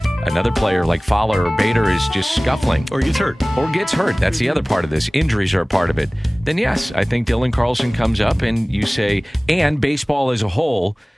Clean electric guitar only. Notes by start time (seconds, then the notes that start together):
0.05 D5
0.18 C5
0.30 A4
0.57 G4
1.33 C5
1.45 A4
1.84 A4
2.10 F#4
2.22 E4
3.15 C5
3.43 A4
3.82 E4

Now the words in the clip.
another player like Fowler or Bader is just scuffling or gets hurt. Or gets hurt. That's the mm-hmm. other part of this. Injuries are a part of it. Then yes, I think Dylan Carlson comes up mm-hmm. and you say and baseball as a whole